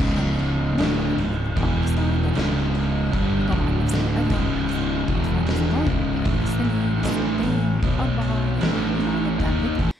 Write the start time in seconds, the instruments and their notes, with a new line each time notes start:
0.00 fingered electric bass C#1, distorted electric guitar C#2 G#2 C#3, kick, crash
0.39 crash
0.78 fingered electric bass D1, distorted electric guitar D2 A2 D3, snare, crash
1.16 fingered electric bass C#1, distorted electric guitar C#2 G#2, crash
1.56 fingered electric bass E1, distorted electric guitar E2 B2 E3, kick, crash
1.96 crash
2.35 fingered electric bass C#1, distorted electric guitar C#2 G#2 C#3, snare, crash
2.58 snare
2.75 crash
3.12 fingered electric bass G1, distorted electric guitar G2 D3 G3, kick, crash
3.51 fingered electric bass D1, distorted electric guitar D2 A2 D3, kick, crash
3.91 snare, crash
4.30 fingered electric bass C#1, distorted electric guitar C#2 G#2 C#3, kick, snare, crash
4.69 crash
5.08 fingered electric bass E1, distorted electric guitar E2 B2 E3, kick, crash
5.46 snare, crash
5.69 snare
5.85 fingered electric bass C#1, distorted electric guitar C#2 G#2 C#3, kick, crash
6.25 fingered electric bass A1, distorted electric guitar A2 E3 A3, kick, crash
6.64 crash
7.03 fingered electric bass A1, distorted electric guitar A2 E3 A3, snare, crash
7.43 fingered electric bass A1, distorted electric guitar A2 E3, crash
7.82 fingered electric bass B1, distorted electric guitar B2 F#3 B3, kick, crash
8.21 crash
8.60 fingered electric bass A1, distorted electric guitar A2 E3 A3, snare, crash
9.00 crash
9.38 fingered electric bass D#2, distorted electric guitar D#3 A#3 D#4, kick, crash
9.78 fingered electric bass A1, distorted electric guitar A2 E3 A3, kick, crash